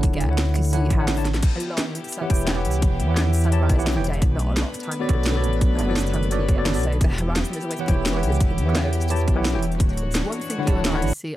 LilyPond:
<<
  \new Staff \with { instrumentName = "Tine electric piano" } { \time 4/4 \key e \dorian \tempo 4 = 172 <d d' e' cis'' fis''>8. <d d' e' cis'' fis''>4~ <d d' e' cis'' fis''>16 <d d' e' cis'' fis''>8. <d d' e' cis'' fis''>8 <d d' e' cis'' a''>16 r8 | r2 r16 <e e' g' cis'' fis''>16 <e e' g' cis'' g''>8. <e e' g' cis'' fis''>8.~ | <e e' g' cis'' fis''>8. <e e' g' cis'' fis''>4~ <e e' g' cis'' fis''>16 <e e' g' cis'' a''>8. <e e' g' cis'' fis''>8 <e e' g' cis'' g''>16 r8 | r2 r16 <b fis' a' cis'' d''>16 <b fis' a' cis'' d''>8. <b fis' a' cis'' d''>8.~ |
<b fis' a' cis'' d''>8. <b fis' a' cis'' d''>4~ <b fis' a' cis'' d''>16 <b fis' a' cis'' d''>8. <b fis' a' cis'' d''>8 <b fis' a' cis'' d''>16 r8 | r2 r16 <e e' g' cis'' fis''>16 <e e' g' cis'' g''>8. <e e' g' cis'' fis''>8.~ | <e e' g' cis'' fis''>8. <e e' g' cis'' fis''>4~ <e e' g' cis'' fis''>16 <e e' g' cis'' a''>8. <e e' g' cis'' fis''>8 <e e' g' cis'' g''>16 r8 | r2 r16 <d d' e' cis'' fis''>16 <d d' e' cis'' a''>8. <d d' e' cis'' fis''>8. | }
  \new Staff \with { instrumentName = "String section" } { \time 4/4 \key e \dorian << { r1 | <e' g'>1~ | <e' g'>1 | <a d' b'>1~ |
<a d' b'>1 | <e' g'>1~ | <e' g'>1 | <e d' fis'>1 | } \\ { r1 | b1~ | b1~ | b1~ |
b1~ | b1~ | b1 | cis''1 | } >> }
  \new Staff \with { instrumentName = "Detuned saw bass" } { \clef bass \time 4/4 \key e \dorian d,,8 d,2 a,,4. | r2 r8 e,,4 cis,8 | e,,8 e,2 b,,8. e,,8. | b,,4~ b,,16 r4 r16 b,,4 a,,8 |
b,,8 fis,,2 fis,,8. b,,8. | e,,4~ e,,16 r4 r16 e,,4 cis,8 | e,,8 e,2 b,,8. e,,8. | d,,4~ d,,16 r4 r16 d,,4 a,,8 | }
  \new DrumStaff \with { instrumentName = "Drums" } \drummode { \time 4/4 <hh bd>8 hh8 <hh sn>8 hh16 hh16 hh8 <hh bd>8 <hh sn>16 hh16 <hh sn>16 <hh sn>16 | <cymc hh bd>8 hh8 <hh sn>8 hh16 hh16 hh8 <hh bd>8 <hh sn>8 hh16 hh16 | <hh bd>8 hh8 <hh sn>8 hh16 hh16 hh8 <hh bd>8 <hh sn>8 hh16 hh16 | <hh bd>8 hh8 <hh sn>8 hh16 hh16 hh8 <hh bd>8 <hh sn>8 hh16 hh16 |
<hh bd>8 hh8 <hh sn>8 hh16 hh16 hh8 <hh bd>8 <hh sn>8 hh16 hh16 | <hh bd>8 hh8 <hh sn>8 hh16 hh16 hh8 <hh bd>8 <hh sn>8 hh16 hh16 | <hh bd>8 hh8 <hh sn>8 hh16 hh16 hh8 <hh bd>8 <hh sn>8 hh16 hh16 | <hh bd>8 hh8 <hh sn>8 hh16 hh16 hh8 <hh bd>8 <hh sn>8 hh8 | }
>>